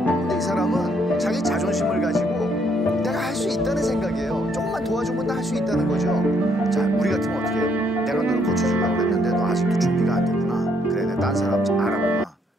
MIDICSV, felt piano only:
0, 0, Header, 1, 2, 480
1, 0, Start_track
1, 0, Key_signature, -1, "minor"
1, 0, Tempo, 689655
1, 50, Time_signature, 4, 2, 24, 8
1, 1010, Tempo, 710900
1, 3890, Tempo, 681044
1, 8487, End_track
2, 0, Start_track
2, 0, Title_t, "Felt piano"
2, 0, Program_c, 0, 0
2, 0, Control_c, 0, 64, 127
2, 40, Note_on_c, 0, 41, 66
2, 52, Note_on_c, 0, 81, 93
2, 63, Control_c, 0, 64, 0
2, 178, Control_c, 0, 64, 127
2, 203, Note_on_c, 0, 74, 50
2, 361, Note_on_c, 0, 57, 40
2, 461, Note_off_c, 0, 74, 0
2, 519, Note_on_c, 0, 53, 45
2, 620, Note_off_c, 0, 57, 0
2, 682, Note_on_c, 0, 69, 44
2, 741, Note_off_c, 0, 81, 0
2, 768, Note_on_c, 0, 74, 62
2, 780, Note_off_c, 0, 53, 0
2, 845, Note_on_c, 0, 57, 38
2, 943, Note_off_c, 0, 69, 0
2, 978, Note_off_c, 0, 41, 0
2, 993, Note_off_c, 0, 74, 0
2, 1006, Note_on_c, 0, 41, 53
2, 1008, Note_on_c, 0, 77, 62
2, 1104, Note_off_c, 0, 57, 0
2, 1162, Note_on_c, 0, 74, 45
2, 1230, Note_off_c, 0, 77, 0
2, 1248, Note_on_c, 0, 76, 67
2, 1319, Note_on_c, 0, 57, 39
2, 1420, Note_off_c, 0, 74, 0
2, 1471, Note_off_c, 0, 76, 0
2, 1482, Note_on_c, 0, 53, 35
2, 1482, Note_on_c, 0, 74, 68
2, 1579, Note_off_c, 0, 57, 0
2, 1639, Note_on_c, 0, 69, 38
2, 1740, Note_off_c, 0, 53, 0
2, 1802, Note_on_c, 0, 57, 40
2, 1899, Note_off_c, 0, 69, 0
2, 1937, Note_off_c, 0, 74, 0
2, 1938, Note_off_c, 0, 41, 0
2, 1959, Note_on_c, 0, 45, 54
2, 1960, Note_on_c, 0, 74, 66
2, 1965, Note_off_c, 0, 57, 0
2, 1981, Control_c, 0, 64, 0
2, 2096, Control_c, 0, 64, 127
2, 2121, Note_on_c, 0, 76, 40
2, 2289, Note_on_c, 0, 57, 41
2, 2384, Note_off_c, 0, 76, 0
2, 2422, Note_off_c, 0, 74, 0
2, 2452, Note_on_c, 0, 73, 43
2, 2456, Note_on_c, 0, 52, 33
2, 2548, Note_off_c, 0, 57, 0
2, 2612, Note_on_c, 0, 69, 44
2, 2712, Note_off_c, 0, 52, 0
2, 2782, Note_on_c, 0, 57, 38
2, 2871, Note_off_c, 0, 69, 0
2, 2906, Note_off_c, 0, 45, 0
2, 2937, Note_on_c, 0, 52, 44
2, 3037, Note_off_c, 0, 57, 0
2, 3102, Note_on_c, 0, 76, 43
2, 3194, Note_off_c, 0, 52, 0
2, 3264, Note_on_c, 0, 57, 35
2, 3355, Note_off_c, 0, 76, 0
2, 3389, Note_off_c, 0, 73, 0
2, 3423, Note_on_c, 0, 52, 36
2, 3514, Note_off_c, 0, 57, 0
2, 3579, Note_on_c, 0, 69, 33
2, 3674, Note_off_c, 0, 52, 0
2, 3745, Note_on_c, 0, 57, 41
2, 3831, Note_off_c, 0, 69, 0
2, 3897, Note_off_c, 0, 57, 0
2, 3901, Note_on_c, 0, 38, 64
2, 3904, Control_c, 0, 64, 0
2, 4002, Control_c, 0, 64, 127
2, 4020, Note_on_c, 0, 57, 43
2, 4140, Note_on_c, 0, 77, 50
2, 4212, Note_off_c, 0, 57, 0
2, 4260, Note_on_c, 0, 69, 52
2, 4333, Note_off_c, 0, 77, 0
2, 4390, Note_on_c, 0, 57, 45
2, 4452, Note_off_c, 0, 69, 0
2, 4511, Note_on_c, 0, 77, 49
2, 4578, Note_off_c, 0, 57, 0
2, 4627, Note_on_c, 0, 69, 44
2, 4698, Note_off_c, 0, 77, 0
2, 4745, Note_on_c, 0, 57, 48
2, 4816, Note_off_c, 0, 69, 0
2, 4837, Note_off_c, 0, 38, 0
2, 4866, Note_on_c, 0, 45, 51
2, 4935, Note_off_c, 0, 57, 0
2, 4987, Note_on_c, 0, 57, 50
2, 5056, Note_off_c, 0, 45, 0
2, 5105, Note_on_c, 0, 77, 44
2, 5177, Note_off_c, 0, 57, 0
2, 5227, Note_on_c, 0, 69, 47
2, 5297, Note_off_c, 0, 77, 0
2, 5347, Note_on_c, 0, 57, 42
2, 5418, Note_off_c, 0, 69, 0
2, 5473, Note_on_c, 0, 77, 46
2, 5539, Note_off_c, 0, 57, 0
2, 5590, Note_on_c, 0, 69, 48
2, 5662, Note_off_c, 0, 77, 0
2, 5714, Note_on_c, 0, 57, 48
2, 5780, Note_off_c, 0, 69, 0
2, 5830, Note_off_c, 0, 57, 0
2, 5832, Note_on_c, 0, 41, 65
2, 5838, Control_c, 0, 64, 0
2, 5950, Control_c, 0, 64, 127
2, 5961, Note_on_c, 0, 57, 44
2, 6078, Note_on_c, 0, 77, 53
2, 6145, Note_off_c, 0, 57, 0
2, 6200, Note_on_c, 0, 67, 52
2, 6263, Note_off_c, 0, 77, 0
2, 6312, Note_on_c, 0, 57, 46
2, 6384, Note_off_c, 0, 67, 0
2, 6436, Note_on_c, 0, 77, 53
2, 6500, Note_off_c, 0, 57, 0
2, 6552, Note_on_c, 0, 67, 51
2, 6621, Note_off_c, 0, 77, 0
2, 6667, Note_on_c, 0, 57, 52
2, 6739, Note_off_c, 0, 67, 0
2, 6758, Note_off_c, 0, 41, 0
2, 6786, Note_on_c, 0, 48, 51
2, 6856, Note_off_c, 0, 57, 0
2, 6903, Note_on_c, 0, 57, 56
2, 6976, Note_off_c, 0, 48, 0
2, 7020, Note_on_c, 0, 77, 48
2, 7094, Note_off_c, 0, 57, 0
2, 7146, Note_on_c, 0, 67, 44
2, 7213, Note_off_c, 0, 77, 0
2, 7266, Note_on_c, 0, 57, 46
2, 7335, Note_off_c, 0, 67, 0
2, 7377, Note_on_c, 0, 77, 45
2, 7455, Note_off_c, 0, 57, 0
2, 7503, Note_on_c, 0, 67, 55
2, 7570, Note_off_c, 0, 77, 0
2, 7621, Note_on_c, 0, 57, 47
2, 7693, Note_off_c, 0, 67, 0
2, 7738, Note_on_c, 0, 43, 64
2, 7740, Note_off_c, 0, 57, 0
2, 7753, Control_c, 0, 64, 0
2, 7858, Note_on_c, 0, 62, 53
2, 7877, Control_c, 0, 64, 127
2, 7984, Note_on_c, 0, 74, 52
2, 8049, Note_off_c, 0, 62, 0
2, 8099, Note_on_c, 0, 65, 52
2, 8171, Note_off_c, 0, 74, 0
2, 8217, Note_on_c, 0, 62, 45
2, 8289, Note_off_c, 0, 65, 0
2, 8337, Note_on_c, 0, 74, 54
2, 8406, Note_off_c, 0, 62, 0
2, 8457, Note_on_c, 0, 65, 50
2, 8487, Note_off_c, 0, 43, 0
2, 8487, Note_off_c, 0, 65, 0
2, 8487, Note_off_c, 0, 74, 0
2, 8487, End_track
0, 0, End_of_file